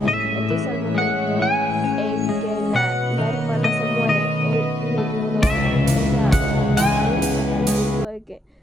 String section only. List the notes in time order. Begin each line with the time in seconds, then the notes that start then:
0.06 C#4 G#4 C#5 E5
2.75 F#4 B4 D#5
5.42 G#3 E4 C#5